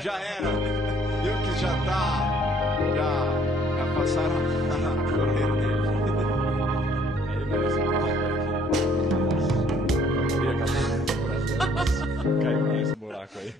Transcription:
0.40 1.57 G#2 soft
0.40 2.76 G#3 soft
0.40 2.74 D#4 soft
0.40 5.13 D#4 soft
0.40 2.75 G4 soft
0.40 1.98 C5 soft
0.44 1.58 G#1 medium
0.44 3.96 G#3 soft
0.44 2.78 C4 soft
0.44 2.76 D#4 soft
0.44 2.76 G#4 soft
0.44 1.99 C5 medium
0.44 2.76 G5 soft
0.44 2.78 G5 medium
1.62 2.37 C2 medium
2.01 2.21 F5 soft
2.01 2.19 G#5 soft
2.01 2.20 A#5 soft
2.01 2.20 C6 soft
2.20 2.40 D#5 soft
2.20 2.40 F5 soft
2.20 2.39 G#5 soft
2.20 2.40 G#5 soft
2.40 2.77 G1 medium
2.40 2.60 C5 soft
2.40 2.60 D#5 soft
2.40 2.60 F5 soft
2.40 2.59 G5 medium
2.61 2.98 A#4 soft
2.61 2.87 C5 soft
2.61 2.98 D#5 soft
2.61 2.99 D#5 soft
2.78 3.94 F1 medium
2.78 2.87 G3 soft
2.78 3.95 D#4 soft
2.78 3.99 D#4 soft
2.78 3.96 F4 soft
2.78 3.99 F4 soft
2.78 5.15 F4 medium
2.78 3.98 G#4 soft
2.78 2.88 B4 soft
2.78 3.99 C5 medium
2.82 3.97 C4 soft
2.88 4.02 G#3 medium
2.88 3.99 C5 medium
3.96 4.73 F1 medium
3.96 5.15 A3 soft
3.96 5.16 C4 medium
3.96 5.10 D#4 medium
3.96 5.16 F4 medium
3.96 4.05 G4 soft
3.96 5.17 C5 medium
3.96 5.18 C5 medium
4.00 5.18 A3 medium
4.00 5.17 D#4 medium
4.00 5.18 F4 soft
4.05 5.20 A4 medium
4.77 5.14 F1 medium
5.09 7.47 D#4 soft
5.09 5.17 F#4 soft
5.14 6.31 G#1 medium
5.14 6.30 G#2 soft
5.14 6.31 G#3 soft
5.14 7.48 G4 soft
5.14 7.49 G#4 soft
5.18 6.32 A#3 soft
5.18 5.97 C4 soft
5.18 5.97 D#4 soft
5.18 5.99 G4 medium
5.18 7.50 C5 soft
5.97 7.11 C4 soft
5.97 7.11 D#4 soft
5.97 7.18 G#4 medium
6.35 7.10 C2 medium
7.14 7.53 G1 medium
7.14 7.56 A#4 medium
7.51 8.68 F1 medium
7.51 8.67 F3 soft
7.51 8.67 G#3 soft
7.51 8.68 D#4 soft
7.51 8.68 D#4 medium
7.51 8.69 F4 soft
7.51 8.67 G#4 medium
7.51 8.71 G#4 soft
7.51 8.38 C5 medium
7.51 8.71 C5 medium
8.69 9.46 F1 medium
8.69 9.86 G3 soft
8.69 9.86 A3 soft
8.69 9.88 D#4 medium
8.69 9.86 D#4 soft
8.69 9.87 F4 medium
8.69 8.78 G#4 soft
8.69 9.90 C5 medium
8.69 snare soft
8.78 9.93 A4 medium
9.11 high tom medium
9.31 mid tom medium
9.50 9.86 G1 medium
9.50 mid tom medium
9.69 floor tom medium
9.85 11.03 F1 medium
9.85 10.42 C#3 soft
9.85 10.42 G#3 soft
9.85 12.19 C#4 medium
9.85 12.21 F4 soft
9.85 10.70 G4 medium
9.85 kick medium
9.85 closed hi-hat medium
9.90 11.04 A#3 medium
9.90 11.04 C#4 soft
9.90 12.21 G#4 soft
9.90 12.23 A#4 medium
9.90 10.42 C5 soft
10.29 closed hi-hat soft
10.67 10.86 G#4 medium
10.67 closed hi-hat soft
11.08 11.82 G#1 medium
11.08 12.94 C#3 medium
11.08 12.94 A#4 medium
11.08 cross-stick medium
11.08 closed hi-hat medium
11.47 closed hi-hat soft
11.87 12.23 C#2 medium
11.87 kick medium
11.87 closed hi-hat soft
12.25 12.77 D#3 soft
12.25 12.94 D#3 medium
12.25 12.78 G#3 soft
12.25 12.94 C4 medium
12.25 12.78 C4 soft
12.25 12.94 D#4 medium
12.25 12.94 G#4 medium
12.25 12.94 C5 medium

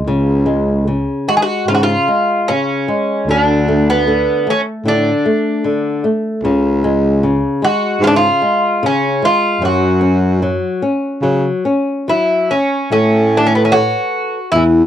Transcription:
0.05 1.11 C#2 medium
0.05 0.86 C#3 medium
0.46 0.86 G#3 soft
0.87 1.27 C#3 soft
1.28 1.67 G#3 soft
1.28 1.35 F#4 medium
1.37 1.42 G#4 medium
1.42 1.68 F#4 medium
1.68 1.94 G#2 medium
1.68 2.08 C#3 soft
1.68 1.74 F4 medium
1.75 1.82 F#4 medium
1.83 2.52 F4 medium
2.08 2.48 G#3 soft
2.48 2.88 C#3 soft
2.48 3.30 C#4 medium
2.88 3.27 G#3 soft
3.27 4.30 D2 medium
3.27 4.06 D3 medium
3.27 3.89 D4 medium
3.68 4.07 A3 medium
3.90 4.50 B3 medium
4.08 4.46 D3 soft
4.47 4.85 A3 soft
4.47 4.60 C#4 medium
4.85 5.11 A2 medium
4.85 5.24 D3 soft
4.85 6.01 D4 medium
5.25 5.64 A3 soft
5.64 6.03 D3 soft
6.04 6.43 A3 soft
6.43 7.46 C#2 medium
6.43 7.22 C#3 medium
6.84 7.22 G#3 medium
7.23 7.61 C#3 soft
7.62 8.01 G#3 medium
7.62 8.03 F#4 medium
8.00 8.27 G#2 medium
8.00 8.41 C#3 soft
8.00 8.07 F4 medium
8.07 8.15 D4 medium
8.16 8.84 F4 medium
8.42 8.81 G#3 medium
8.83 9.21 C#3 medium
8.83 9.25 C#4 medium
9.22 9.60 G#3 soft
9.22 9.64 F4 medium
9.61 10.65 F#2 medium
9.61 10.41 F#3 medium
9.65 12.05 F#4 medium
10.01 10.40 C#4 soft
10.42 10.81 F#3 soft
10.82 11.22 C#4 soft
11.22 11.49 C#3 medium
11.22 11.63 F#3 soft
11.65 12.06 C#4 soft
12.08 12.49 F#3 soft
12.08 12.53 E4 medium
12.51 12.89 C#4 medium
12.51 12.91 C#4 soft
12.91 13.97 A2 medium
12.91 13.71 A3 medium
12.91 13.38 C#4 medium
13.37 13.46 D4 medium
13.47 13.55 C#4 medium
13.55 13.64 B3 medium
13.65 13.74 C#4 medium
13.72 14.49 F#4 medium
13.72 14.38 A4 soft
13.72 14.38 B4 soft
13.72 14.38 C#5 soft
14.52 14.87 E2 medium
14.52 14.87 E3 medium
14.52 14.63 E4 medium

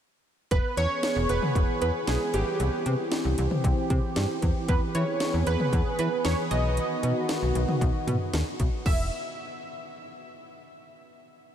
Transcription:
0.51 0.61 E1 loud
0.51 6.47 E3 medium
0.51 2.58 B3 medium
0.51 2.58 G#4 medium
0.51 0.78 B4 loud
0.51 kick loud
0.51 closed hi-hat medium
0.77 0.87 E2 loud
0.77 1.31 C#5 loud
0.77 closed hi-hat medium
1.03 snare loud
1.03 closed hi-hat medium
1.16 1.26 E1 loud
1.29 1.39 E1 loud
1.29 1.78 B4 loud
1.29 closed hi-hat medium
1.42 mid tom medium
1.55 1.65 E1 loud
1.55 kick medium
1.55 closed hi-hat medium
1.82 1.91 E2 loud
1.82 1.93 B4 loud
1.82 closed hi-hat medium
2.07 2.17 B1 medium
2.07 2.35 G#4 medium
2.07 snare loud
2.07 closed hi-hat medium
2.34 2.43 G#1 medium
2.34 3.08 G4 medium
2.34 closed hi-hat medium
2.60 2.69 C2 loud
2.60 4.66 C4 medium
2.60 4.66 G4 medium
2.60 closed hi-hat medium
2.86 2.95 C3 loud
2.86 closed hi-hat medium
3.12 snare loud
3.12 closed hi-hat medium
3.25 3.34 C2 medium
3.38 3.48 C2 loud
3.38 closed hi-hat medium
3.51 mid tom medium
3.64 3.74 C2 loud
3.64 kick medium
3.64 closed hi-hat medium
3.90 4.00 C3 medium
3.90 kick medium
3.90 closed hi-hat medium
4.16 4.26 G2 medium
4.16 snare loud
4.16 closed hi-hat medium
4.42 4.52 E2 medium
4.42 kick medium
4.42 closed hi-hat medium
4.68 4.78 E2 loud
4.68 6.49 B3 medium
4.68 6.49 G#4 medium
4.68 4.81 B4 medium
4.68 kick loud
4.68 closed hi-hat medium
4.95 5.04 E3 loud
4.95 5.48 C#5 loud
4.95 closed hi-hat medium
5.20 snare loud
5.20 closed hi-hat medium
5.34 5.43 E2 medium
5.47 5.56 E2 medium
5.47 5.98 B4 loud
5.47 closed hi-hat medium
5.60 mid tom medium
5.73 5.82 E2 loud
5.73 kick medium
5.73 closed hi-hat medium
5.99 6.08 E3 loud
5.99 6.23 B4 medium
5.99 closed hi-hat medium
6.25 6.35 E2 loud
6.25 6.37 C#5 loud
6.25 snare loud
6.25 closed hi-hat medium
6.51 6.79 B1 loud
6.51 8.83 D#3 medium
6.51 8.83 B3 medium
6.51 8.83 F#4 medium
6.51 7.25 D#5 loud
6.51 closed hi-hat medium
6.77 closed hi-hat medium
7.03 7.13 B2 medium
7.03 closed hi-hat medium
7.29 snare loud
7.29 closed hi-hat medium
7.42 7.52 B1 medium
7.55 7.65 B1 medium
7.55 closed hi-hat medium
7.68 mid tom medium
7.81 7.91 B1 loud
7.81 kick medium
7.81 closed hi-hat medium
8.07 8.17 B2 loud
8.07 closed hi-hat medium
8.07 mid tom medium
8.33 8.43 D#2 medium
8.33 snare loud
8.33 closed hi-hat medium
8.60 8.69 B1 medium
8.60 kick medium
8.60 closed hi-hat medium
8.86 9.10 E1 loud
8.86 9.10 E5 medium
8.86 kick loud
8.86 crash medium

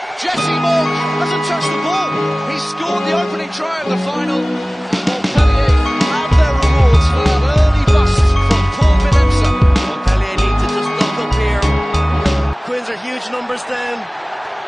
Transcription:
0.35 1.60 D#3 loud
0.35 1.61 G#3 medium
0.35 1.62 B3 medium
0.35 1.62 G#4 loud
0.35 0.83 D#6 loud
0.35 0.84 D#7 medium
0.86 0.99 C#6 medium
0.86 0.99 C#7 medium
1.00 1.28 B5 medium
1.00 1.29 B6 medium
1.30 1.59 B5 medium
1.30 1.59 B6 medium
1.62 1.91 D#3 medium
1.62 1.91 G#3 medium
1.62 1.91 C#4 medium
1.62 1.92 G#4 loud
1.62 1.91 C#6 medium
1.62 1.91 C#7 medium
1.93 2.39 D#6 medium
1.93 2.39 D#7 medium
2.11 2.53 D#3 loud
2.11 2.53 G#3 medium
2.11 2.54 C#4 medium
2.11 2.54 G#4 loud
2.85 3.59 F#3 medium
2.85 3.59 G#3 medium
2.85 3.60 C#4 medium
2.85 3.60 G#4 loud
3.83 4.10 F#3 medium
3.83 4.11 G#3 medium
3.83 4.11 C#4 medium
3.83 4.12 G#4 loud
4.11 4.99 F#3 medium
4.11 4.99 B3 medium
4.11 4.99 D#4 medium
4.11 5.00 B4 loud
4.93 snare medium
5.07 snare medium
5.24 snare medium
5.35 5.62 G#1 medium
5.35 6.60 D#3 loud
5.35 6.61 G#3 medium
5.35 6.62 B3 medium
5.35 6.62 G#4 loud
5.35 5.83 D#6 medium
5.35 kick loud
5.35 closed hi-hat medium
5.39 5.84 D#7 medium
5.68 kick medium
5.68 closed hi-hat medium
5.86 5.98 C#6 medium
5.86 5.99 C#7 medium
6.00 6.28 B5 medium
6.00 6.29 B6 medium
6.00 snare loud
6.00 closed hi-hat medium
6.32 6.56 B1 medium
6.32 6.60 B5 medium
6.32 6.60 B6 medium
6.32 kick medium
6.32 closed hi-hat medium
6.62 6.76 C#2 loud
6.62 6.91 D#3 medium
6.62 6.91 G#3 medium
6.62 6.92 C#4 medium
6.62 6.92 G#4 loud
6.62 6.91 C#6 medium
6.62 6.91 C#7 medium
6.62 closed hi-hat medium
6.80 kick medium
6.93 7.18 D#2 medium
6.93 7.39 D#6 medium
6.93 7.40 D#7 medium
6.93 kick medium
6.93 closed hi-hat medium
7.11 7.53 D#3 loud
7.11 7.53 G#3 medium
7.11 7.54 C#4 medium
7.11 7.54 G#4 loud
7.25 7.50 C#2 medium
7.25 snare loud
7.25 closed hi-hat medium
7.56 7.81 G1 medium
7.56 kick medium
7.56 closed hi-hat medium
7.85 8.12 F#1 loud
7.85 8.59 F#3 medium
7.85 8.59 G#3 medium
7.85 8.60 C#4 medium
7.85 8.60 G#4 loud
7.85 8.33 D#6 loud
7.85 8.33 D#7 medium
7.85 kick loud
7.85 closed hi-hat medium
8.18 8.67 F#1 medium
8.18 kick medium
8.18 closed hi-hat medium
8.36 8.49 C#6 medium
8.36 8.49 C#7 medium
8.51 8.79 B5 medium
8.51 8.79 B6 medium
8.51 snare loud
8.51 closed hi-hat medium
8.81 9.06 G#1 medium
8.81 9.10 F#3 medium
8.81 9.11 G#3 medium
8.81 9.12 C#4 medium
8.81 9.12 G#4 medium
8.81 9.09 B5 medium
8.81 9.10 B6 medium
8.81 kick medium
8.81 closed hi-hat medium
9.00 closed hi-hat soft
9.12 9.50 F#1 loud
9.12 9.99 F#3 medium
9.12 9.99 B3 medium
9.12 9.99 D#4 medium
9.12 10.00 B4 loud
9.12 9.41 C#6 medium
9.12 9.41 C#7 medium
9.12 kick medium
9.12 closed hi-hat medium
9.44 9.90 D#6 medium
9.44 9.90 D#7 medium
9.44 closed hi-hat medium
9.62 9.72 F#1 medium
9.62 kick medium
9.76 snare loud
9.76 closed hi-hat medium
10.06 10.20 G#1 medium
10.06 closed hi-hat medium
10.35 10.62 G#1 loud
10.35 11.60 D#3 loud
10.35 11.61 G#3 medium
10.35 11.62 B3 medium
10.35 11.62 G#4 loud
10.35 10.83 D#6 loud
10.35 10.84 D#7 medium
10.35 closed hi-hat medium
10.69 closed hi-hat medium
10.86 10.99 C#6 medium
10.86 10.99 C#7 medium
11.00 11.28 B5 medium
11.00 11.29 B6 medium
11.00 snare loud
11.00 closed hi-hat medium
11.31 11.56 B1 medium
11.31 11.59 B5 medium
11.31 11.60 B6 medium
11.31 closed hi-hat medium
11.61 11.76 C#2 loud
11.61 11.91 D#3 medium
11.61 11.91 G#3 medium
11.61 11.91 C#4 medium
11.61 11.92 G#4 loud
11.61 11.91 C#6 medium
11.61 11.91 C#7 medium
11.61 closed hi-hat loud
11.94 12.18 D#2 medium
11.94 12.39 D#6 medium
11.94 12.39 D#7 medium
11.94 closed hi-hat medium
12.11 12.53 D#3 loud
12.11 12.53 G#3 medium
12.11 12.53 C#4 medium
12.11 12.53 G#4 loud
12.25 12.50 C#2 loud
12.25 snare loud
12.25 closed hi-hat medium

